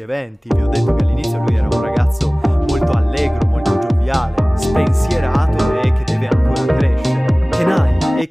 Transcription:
0.50 A#1 A#3 D4 F4 G4 A#4 D5 A#5, kick
0.75 A#2, open hi-hat
0.88 A#1 G4 A#4 D5, tambourine, high conga
1.00 kick
1.13 tambourine, low conga
1.24 A#2, open hi-hat, tambourine
1.47 muted clean electric guitar stroke, kick
1.60 D2, muted clean electric guitar stroke, tambourine, high conga
1.71 A#2 A#3 D4 F4 G4 A#4 D5, open hi-hat, tambourine, low conga
1.85 D2, tambourine
1.96 D2, kick
2.20 D2, open hi-hat, tambourine, high conga
2.34 tambourine
2.44 D#2 D4 D#4 F4 G4 D5 G5, kick
2.69 D#1, open hi-hat
2.81 D#2 F4 G4 D5, tambourine, high conga
2.93 kick, tambourine
3.07 tambourine
3.17 D#1, open hi-hat
3.41 muted clean electric guitar stroke, kick
3.54 muted clean electric guitar stroke, tambourine, high conga
3.65 G2 D4 D#4 F4 G4 D5, open hi-hat, tambourine, low conga
3.79 tambourine
3.90 kick
4.14 D#1, open hi-hat, tambourine, high conga
4.27 tambourine
4.37 F2 A3 D#4 F4 G4 A4 D#5 A5, kick
4.52 tambourine
4.62 F1, open hi-hat
4.75 F2 G4 A4 D#5, tambourine, high conga
4.86 kick, tambourine
5.00 tambourine, low conga
5.11 F1, open hi-hat, tambourine
5.35 muted clean electric guitar stroke, kick
5.48 A2, muted clean electric guitar stroke, tambourine, high conga
5.59 F1 A3 D#4 F4 G4 A4 D#5, open hi-hat, tambourine, low conga
5.73 A2, tambourine
5.84 A2, kick
5.97 tambourine
6.08 A2, open hi-hat, tambourine, high conga
6.21 tambourine
6.31 C2 A#3 C4 D#4 G4 A#4 C5 D#5 A#5, kick
6.45 tambourine, low conga
6.56 C3, open hi-hat, tambourine
6.69 C2 A#4 C5 D#5, tambourine, high conga
6.80 kick, tambourine
6.94 tambourine
7.05 C3, open hi-hat
7.28 muted clean electric guitar stroke, kick
7.42 muted clean electric guitar stroke, tambourine, high conga
7.52 A#4 C5 D#5, open hi-hat, tambourine, low conga
7.66 A#3 C4 D#4 G4, tambourine
7.77 kick, tambourine
7.89 F2, tambourine
8.01 A#3 C4 D#4 A4, open hi-hat, tambourine, high conga
8.14 tambourine

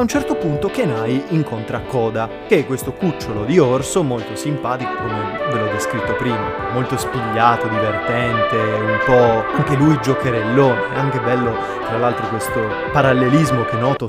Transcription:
0.09 D2 A2 D3 A3 D4 F#4
0.67 D2 A2 D3 A3 D4 F#4
1.13 D3 A3 D4 F#4
1.28 G3 A3 B3 D4
1.55 G3 A3 B3 D4
1.85 G3 A3 B3 D4
2.29 A3 B3 D4
2.43 E3 G3 B3 E4
3.01 E3 G3 B3 E4
3.47 G3 B3 E4
3.62 C3 E3 G3 C4 E4
3.89 E3 G3 C4 E4
4.20 C3 E3 G3 C4 E4
4.65 G3 C4 E4
4.78 D2 A2 D3 A3 D4 F#4
4.94 D3 A3 D4 F#4
5.08 D2 A2 D3 A3 D4 F#4 A4
5.23 D3 A3 D4 F#4
5.31 E5
5.37 D3 A3 D4 F#4 D5
5.52 D3 A3 D4 F#4
5.65 D2 A2 D3 A3 D4 F#4 C5
5.82 D3 A3 D4 F#4
5.96 G3 A3 B3 D4 B4
6.12 A3 B3 D4
6.26 G3 A3 B3 D4 A4
6.41 A3 B3 D4
6.55 G3 A3 B3 D4 G4
6.69 A3 B3 D4
6.83 G3 A3 B3 D4
6.87 G4
6.99 A3 B3 D4 F#4
7.12 E3 G3 B3 E4
7.16 G4
7.28 G3 B3 E4
7.41 E3 G3 B3 E4
7.45 B4
7.56 G3 B3 E4
7.71 E3 G3 B3 E4 D5
7.86 G3 B3 E4 E5
8.00 E3 G3 B3 E4 E5
8.15 G3 B3 E4
8.29 C3 E3 G3 C4 E4 D5
8.44 G3 C4 E4
8.58 C3 E3 G3 C4 E4 C5
8.69 C5
8.74 G3 C4 E4 C5
8.86 E3 G3 C4 E4 C5
9.03 G3 C4 E4
9.17 C3 E3 G3 C4 E4 A4
9.34 G3 C4 E4 G4
9.48 D2 A2 D3 A3 D4 E4 F#4
9.63 D3 A3 D4 E4
9.76 D2 A2 D3 A3 D4 E4 A4
9.92 D3 A3 D4 E4
10.05 D3 A3 D4 E4 D5
10.22 D3 A3 D4 E4
10.35 D2 A2 D3 A3 D4 E4 C5
10.50 D3 A3 D4 E4
10.64 G3 B3 D4 G4 B4
10.79 D4 G4
10.94 G3 B3 D4 G4 A4
11.09 B3 D4 G4
11.22 G3 B3 D4 G4
11.38 B3 D4 G4
11.52 G3 B3 D4 G4
11.67 B3 D4 F#4 G4
11.81 C3 E3 G3 C4 E4 G4
11.97 G3 C4 G4
12.10 C3 E3 G3 C4 G4
12.25 G3 C4 G4
12.39 E3 G3 C4 G4 C5
12.55 G3 C4 G4
12.69 C3 E3 G3 C4 G4 B4
12.84 C4 G4 C5
12.88 G3
12.97 D2 A2 D3 A3 D4 F#4 D5
13.13 D3 A3 D4 F#4
13.27 D2 A2 D3 A3 D4 F#4
13.43 D3 A3 D4 F#4
13.56 D3 A3 F#4
13.72 D3 A3 D4 F#4
13.87 D2 A2 D3 A3 D4 F#4

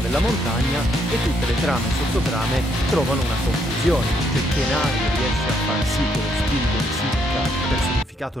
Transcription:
Already playing: A#2 F3 A#3
0.11 A#1 A#2 F3 A#3, open hi-hat
0.20 kick
0.26 F2 A#2 F3, snare, open hi-hat
0.30 A#3
0.45 F1 A#2 F3, open hi-hat
0.60 A#1 A#2 F3 A#3, kick, open hi-hat
0.77 A#1 A#2 F3, open hi-hat
0.85 kick
0.93 A#1 A#2 F3, snare, open hi-hat
1.08 A#1 A#2 F3 A#3, open hi-hat
1.25 A#1 A#2 F3, kick, open hi-hat
1.42 A#1 A#2 F3 A#3, open hi-hat
1.50 kick
1.57 F2 A#2 F3 A#3, snare, open hi-hat
1.75 F1 A#2 F3, open hi-hat
1.89 A1 F2 A2 C3 F3 A3, kick, open hi-hat
1.94 F3
2.08 A1 F2 A2 C3 F3, open hi-hat
2.16 kick
2.25 A1 F2 A2 C3 F3, snare, open hi-hat
2.40 A1 F2 A2 C3 F3 A3, open hi-hat
2.56 A1 F2 A2 C3 F3, kick, open hi-hat
2.73 A1 F2 A2 C3 F3 A3, open hi-hat
2.81 kick
2.87 E2 F2 A2 C3 F3, snare, open hi-hat
3.05 E1 F2 A2 C3 F3, open hi-hat
3.21 A1 F2 A2 C3 F3 A3, kick, open hi-hat
3.38 A1 F2 A2 C3 F3, open hi-hat
3.46 kick
3.54 A1 F2 A2 C3 F3, snare, open hi-hat
3.70 A1 F2 A2 C3 F3 A3, open hi-hat
3.75 F2
3.87 A1 F2 A2 C3 F3, kick, open hi-hat
4.02 A1 F2 A2 C3 F3 A3, open hi-hat
4.11 kick
4.18 E2 F2 A2 C3 F3, snare
4.35 E1 F2 A2 C3 F3, snare
4.49 G#1 G#2 D#3 G#3 C4 D#4 C5, kick, crash
4.53 C4
4.68 D#2 G#2 D#3 G#3
4.83 G#1 G#2 D#3 G#3 G4 G5, snare, crash
4.99 G#1 G#2 D#3 G#3 C4 D#4 F4 F5
5.08 kick
5.15 G#1 G#2 D#3 G#3 D#4 D#5, kick, crash
5.32 D#2 G#2 D#3 G#3, kick
5.49 G#1 G#2 D#3 G#3 C4 D#4, snare, crash
5.53 G#3
5.66 G#2 D#3 G#3
5.81 G#1 G#2 D#3 G#3 C4 D#4 D#5, kick, crash
5.99 G#1 G#2 D#3 G#3
6.15 G#1 G#2 D#3 G#3, snare, crash
6.31 G#1 G#2 D#3 G#3 C4 D#4
6.40 kick
6.47 G#1 G#2 D#3 G#3, kick, crash
6.64 G#1 G#2 D#3 G#3, kick
6.80 D#2 G#2 D#3 G#3 C4 D#4, snare, crash
6.98 G#2 D#3 G#3
7.12 F1 F2 C3 F3 A3 C4 F4 F5, kick, crash
7.30 C2 F2 C3 F3
7.45 F1 F2 C3 F3 C5 C6, snare, crash
7.61 F1 F2 C3 F3 A3 C4 F4 A#4
7.66 A#5
7.70 kick
7.78 F1 F2 C3 F3 A4, kick, crash
7.84 A5
7.94 C2 F2 C3 F3, kick

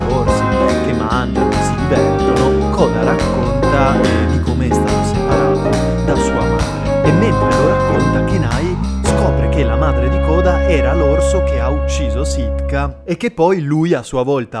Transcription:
Already playing: E4
0.08 F#1 G#3 G#4, tambourine
0.26 G#1 G#2 G#3 C4 D#4 F#4 C5, tambourine
0.52 C2, tambourine
0.60 G#3 C4 D#4 F#4 C#5
0.66 D#2 D#5, clap, tambourine
0.93 tambourine
1.10 C2, tambourine
1.35 G#3 C4 D#4 F#4 G4, tambourine
1.41 G#4
1.53 F#1 G#3 G#4, clap, tambourine
1.78 E1 F#3 F#4, tambourine
1.95 G1 G2 G3 A#3 C#4 D#4 G4 C#5, tambourine
2.19 C2, tambourine
2.27 A#3 C#4 D#4 G4 A#4
2.37 C#2, clap, tambourine
2.61 G#3 G#4, tambourine
2.77 A#1 A#3 C#4 D#4 A#4, tambourine
3.02 A#3 C#4 D#4 G4 C5, tambourine
3.08 C#5
3.20 F1 C4 C5, clap, tambourine
3.45 G1 C#4 C#5, tambourine
3.62 G#1 G#2 G#3 C4 D#4 F#4 C5, tambourine
3.86 A1, tambourine
3.95 G#3 C4 D#4 F#4 B4
4.00 C5
4.04 E2, clap, tambourine
4.29 tambourine
4.46 D#2, tambourine
4.71 G#3 C4 D#4 F#4 G#4, tambourine
4.88 F#1 G#3 G#4, clap, tambourine
5.13 E1 G3 A#3 C#4 G4, tambourine
5.31 G1 G2 A#3 C#4 D#4 G4 C#5, tambourine
5.55 A#3 C#4 D#4 A#4, tambourine
5.65 A#3 C#4 D#4 G4 D#5
5.73 A#1, clap, tambourine
5.98 tambourine
6.07 A#3 C#4 D#4 G4 A#4
6.15 C2 A#3 C#4 D#4 A#4, tambourine
6.41 A#1, tambourine
6.60 G1, clap, tambourine
6.85 G1 C#4 C#5, tambourine
7.04 G#1 G#2 G#3 C4 D#4 F#4 C5, tambourine
7.32 tambourine
7.41 G#3 C4 D#4 F#4 G#4
7.51 F#1, clap, tambourine
7.80 tambourine
7.89 G#3 C4 D#4 F#4 A4
7.95 C5
8.00 A1, tambourine
8.29 G#1, tambourine
8.52 F#1, clap, tambourine
8.83 C2, tambourine
9.04 C#2 G#3 C#4 E4 C#5, clap
9.08 B4

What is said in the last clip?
orsi che mangiano e si divertono, Coda racconta eh, di come è stato separato da sua madre e mentre lo racconta Kenai scopre scopre che la madre di Koda era l'orso che ha ucciso Sitka e che poi lui a sua volta